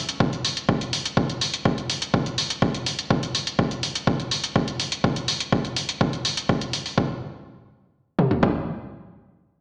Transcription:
0.09 closed hi-hat medium
0.20 kick loud
0.33 closed hi-hat soft
0.45 open hi-hat loud
0.57 closed hi-hat medium
0.69 kick loud
0.81 closed hi-hat soft
0.93 open hi-hat loud
1.05 closed hi-hat medium
1.17 kick loud
1.30 closed hi-hat medium
1.41 open hi-hat loud
1.54 closed hi-hat medium
1.65 kick medium
1.78 closed hi-hat soft
1.90 open hi-hat loud
2.02 closed hi-hat medium
2.14 kick loud
2.26 closed hi-hat soft
2.38 open hi-hat loud
2.50 closed hi-hat medium
2.62 kick loud
2.74 closed hi-hat medium
2.86 open hi-hat loud
2.99 closed hi-hat medium
3.10 kick loud
3.23 closed hi-hat medium
3.35 open hi-hat loud
3.47 closed hi-hat medium
3.59 kick loud
3.71 closed hi-hat soft
3.83 open hi-hat loud
3.95 closed hi-hat medium
4.07 kick loud
4.20 closed hi-hat soft
4.31 open hi-hat medium
4.44 closed hi-hat medium
4.56 kick loud
4.68 closed hi-hat medium
4.80 open hi-hat loud
4.92 closed hi-hat medium
5.04 kick loud
5.16 closed hi-hat medium
5.28 open hi-hat loud
5.40 closed hi-hat medium
5.52 kick loud
5.65 closed hi-hat soft
5.76 open hi-hat loud
5.89 closed hi-hat medium
6.01 kick loud
6.13 closed hi-hat soft
6.25 open hi-hat loud
6.37 closed hi-hat medium
6.49 kick loud
6.61 closed hi-hat medium
6.73 open hi-hat loud
6.86 open hi-hat medium
6.98 kick loud
8.19 mid tom medium
8.31 floor tom medium
8.43 kick medium

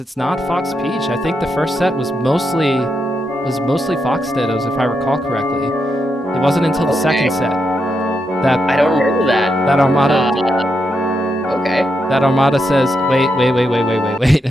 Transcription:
0.17 1.12 C#3 soft
0.17 0.74 F#3 soft
0.17 0.74 C#4 soft
0.17 0.73 A4 soft
0.17 0.75 F#5 soft
0.72 1.25 A3 soft
0.72 1.26 F#4 soft
0.72 1.26 C#5 soft
0.72 1.26 A5 soft
1.24 2.14 C#3 soft
1.24 1.77 F#3 soft
1.24 1.77 C#4 soft
1.24 1.78 A4 soft
1.24 1.77 F#5 soft
1.75 2.27 A3 soft
1.75 2.26 F#4 soft
1.75 2.27 C#5 soft
1.75 2.27 A5 soft
2.26 3.16 C#3 soft
2.26 2.80 F#3 soft
2.26 2.80 C#4 soft
2.26 2.81 A4 soft
2.26 2.80 F#5 soft
2.78 3.29 A3 soft
2.78 3.28 F#4 soft
2.78 3.28 C#5 soft
2.78 3.26 A5 soft
3.26 4.16 C#3 soft
3.26 3.79 C#4 soft
3.26 3.80 D4 soft
3.26 3.79 D5 soft
3.26 3.79 F5 soft
3.77 4.29 B3 soft
3.77 4.28 C#4 soft
3.77 4.29 C#5 soft
3.77 4.27 D5 soft
4.25 5.12 C#3 soft
4.25 4.76 C#4 soft
4.25 4.76 D4 soft
4.25 4.76 D5 soft
4.25 4.76 F5 soft
4.74 5.23 B3 soft
4.74 5.23 C#4 soft
4.74 5.23 C#5 soft
4.74 5.22 D5 soft
5.23 6.12 C#3 soft
5.23 5.74 C#4 soft
5.23 5.75 D4 soft
5.23 5.75 D5 soft
5.23 5.73 F5 soft
5.71 6.23 B3 soft
5.71 6.23 C#4 soft
5.71 6.24 C#5 soft
5.71 6.03 D5 soft
6.24 7.14 F#2 soft
6.24 6.76 F#3 soft
6.24 6.78 C#4 soft
6.24 6.77 A4 soft
6.24 6.75 F#5 soft
6.73 7.28 A3 soft
6.73 7.29 F#4 soft
6.73 7.29 C#5 soft
6.73 7.28 A5 soft
7.26 8.16 F#2 medium
7.26 7.80 F#3 soft
7.26 7.80 C#4 soft
7.26 7.80 A4 soft
7.26 7.79 F#5 soft
7.78 8.14 A3 soft
7.78 8.15 F#4 soft
7.78 8.14 C#5 soft
7.78 8.28 A5 soft
8.28 9.18 F#2 medium
8.28 8.81 F#3 soft
8.28 8.82 C#4 soft
8.28 8.82 A4 soft
8.28 8.79 F#5 soft
8.77 9.32 A3 soft
8.77 9.33 F#4 soft
8.77 9.34 C#5 soft
8.77 9.32 A5 soft
9.30 10.25 F#2 medium
9.30 9.84 F#3 soft
9.30 9.86 C#4 soft
9.30 9.88 A4 soft
9.30 9.85 F#5 soft
9.83 10.35 A3 soft
9.83 10.36 F#4 soft
9.83 10.37 A5 soft
9.87 10.37 C#5 soft
10.36 11.31 F#2 soft
10.36 10.91 F#3 soft
10.36 10.92 C#4 soft
10.36 10.95 A4 soft
10.36 10.93 F#5 soft
10.89 11.44 A3 soft
10.89 11.45 F#4 soft
10.89 11.46 C#5 soft
10.89 11.46 A5 soft
11.43 12.44 F#2 soft
11.43 12.01 F#3 soft
11.43 12.01 C#4 soft
11.43 12.05 A4 soft
11.43 12.03 F#5 soft
11.99 12.55 A3 soft
11.99 12.56 F#4 soft
11.99 12.55 A5 soft
12.03 12.57 C#5 soft
12.56 13.53 F#2 soft
12.56 13.11 F#3 soft
12.56 13.10 C#4 soft
12.56 13.11 A4 soft
12.56 13.43 B5 medium
13.11 13.65 F#3 soft
13.11 13.64 C#4 soft
13.11 13.65 A4 soft
13.65 14.18 F#2 soft
13.65 14.17 F#3 soft
13.65 14.17 C#4 soft
13.65 14.16 A4 soft
13.65 14.18 A5 medium

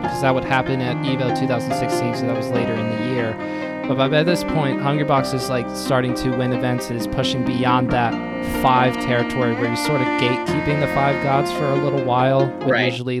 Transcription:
0.00 2.51 F2 medium
0.00 2.56 F3 medium
0.00 0.16 F4 medium
0.04 5.19 D#3 medium
0.04 0.48 F4 medium
0.04 5.16 C5 medium
0.04 1.26 G#5 medium
0.24 0.58 C4 medium
0.24 0.36 C5 medium
0.45 0.79 D#4 medium
0.45 0.90 D#4 medium
0.66 0.87 F4 medium
0.66 0.79 F4 medium
0.86 1.20 D#3 medium
0.86 1.31 D4 medium
0.86 1.00 G#4 medium
1.07 1.42 C4 medium
1.07 1.20 D#5 medium
1.29 1.72 C4 medium
1.29 1.63 D#4 medium
1.29 1.41 F4 medium
1.29 1.68 G5 medium
1.49 1.83 C4 medium
1.49 1.63 C5 medium
1.70 2.05 C3 medium
1.70 2.16 D4 medium
1.70 1.83 G#4 medium
1.70 2.51 F5 loud
1.91 2.13 A#2 medium
1.91 2.05 F4 medium
2.13 2.47 C3 medium
2.13 2.54 C4 medium
2.13 2.26 G#4 medium
2.34 2.55 C4 medium
2.34 2.48 G#4 medium
2.54 5.14 G2 medium
2.54 7.90 G3 medium
2.54 2.68 C4 loud
2.54 3.38 D#4 medium
2.54 4.24 D#5 loud
2.76 3.10 C4 medium
2.76 2.89 G4 medium
2.97 3.32 D#4 medium
3.18 3.31 C4 medium
3.18 3.40 F4 medium
3.39 3.75 D#4 medium
3.39 3.86 D#4 medium
3.39 3.53 D#4 medium
3.61 3.97 C4 medium
3.61 3.75 C5 medium
3.83 3.97 C4 medium
3.83 4.30 C4 medium
3.83 4.19 D#4 medium
4.05 4.41 C4 medium
4.05 4.18 G4 medium
4.27 4.64 G3 medium
4.27 4.74 D4 medium
4.27 4.41 D#4 medium
4.27 5.14 D5 medium
4.48 4.73 F3 soft
4.48 4.62 C4 loud
4.71 5.08 G3 soft
4.71 4.85 D#4 medium
4.71 5.16 D#4 medium
4.94 5.18 C4 soft
4.94 5.08 D#4 medium
5.16 7.86 C2 medium
5.16 5.31 C4 medium
5.16 7.86 D#4 medium
5.16 5.98 G4 medium
5.16 7.86 C5 medium
5.16 6.05 D5 medium
5.40 5.77 C4 soft
5.40 5.54 G4 medium
5.64 6.00 D#4 soft
5.85 6.00 C4 medium
5.85 6.09 F4 soft
6.07 6.45 D#4 soft
6.07 6.23 D#4 medium
6.07 6.56 G4 medium
6.07 7.42 C5 soft
6.31 6.68 C4 soft
6.31 6.46 C5 medium
6.54 6.68 C4 medium
6.54 6.91 D#4 soft
6.54 6.98 D#4 medium
6.76 7.13 C4 soft
6.76 6.92 G4 medium
6.99 7.36 G2 soft
6.99 7.85 C4 medium
6.99 7.14 D#4 medium
7.21 7.45 F2 soft
7.21 7.36 C4 medium
7.45 7.81 G2 soft
7.45 7.59 D#4 medium
7.66 7.89 C4 soft
7.66 7.81 D#4 medium
7.89 10.45 A#1 medium
7.89 10.45 A#3 medium
7.89 9.66 A#3 loud
7.89 12.99 F4 medium
7.89 8.03 A#4 loud
7.89 10.46 D5 medium
8.09 8.46 D4 medium
8.09 8.25 F5 medium
8.32 8.55 C4 medium
8.54 8.89 D4 medium
8.54 8.68 A#4 loud
8.76 9.11 F4 medium
8.76 8.89 D5 medium
8.97 9.33 D4 medium
8.97 9.12 A#5 medium
9.19 9.42 D#4 medium
9.19 9.33 A#4 loud
9.41 9.76 D4 medium
9.41 9.55 F5 medium
9.63 10.49 D4 loud
9.63 9.98 F4 medium
9.63 9.77 D5 medium
9.85 10.07 D#4 soft
9.85 9.98 A#4 loud
10.05 10.40 F4 medium
10.05 10.19 D5 medium
10.27 10.49 D4 medium
10.27 10.40 D5 medium
10.48 12.99 F2 medium
10.48 12.99 G#3 medium
10.48 11.36 D#4 loud
10.48 10.61 F4 medium
10.48 12.99 C5 medium
10.69 11.05 C4 medium
10.69 10.83 C5 medium
10.91 11.13 A#3 medium
11.12 11.47 C4 medium
11.12 11.25 F4 medium
11.33 11.68 F4 medium
11.33 12.19 F4 loud
11.33 11.46 G#4 medium
11.55 11.90 C4 medium
11.55 11.68 D#5 medium
11.76 11.98 D4 medium
11.76 11.89 F4 loud
11.97 12.32 C4 medium
11.97 12.10 C5 medium
12.19 12.53 F4 medium
12.19 12.32 G#4 medium
12.39 12.62 D#4 medium
12.39 12.53 F4 loud
12.61 12.96 F4 medium
12.61 12.74 G#4 medium
12.82 12.99 C4 medium
12.82 12.95 G#4 medium

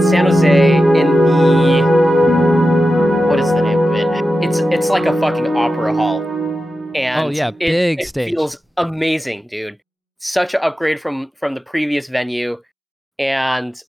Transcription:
0.00 9.52 E3 medium
0.00 2.21 F#3 medium
0.00 9.63 F#3 medium
0.00 6.03 C#4 medium
0.00 9.62 F#4 medium
0.00 9.54 G#4 medium
0.00 9.52 B4 medium
0.00 1.53 E5 medium
2.27 3.19 B3 medium
3.00 6.44 G#3 medium
3.30 6.76 C#5 medium
4.11 9.52 D#4 medium
4.90 8.34 C#6 medium
8.39 11.84 F#3 medium

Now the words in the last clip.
San Jose in the what is the name of it? It's it's like a fucking opera hall. Oh, and oh yeah, big it, stage. Feels amazing, dude. Such an upgrade from from the previous venue, and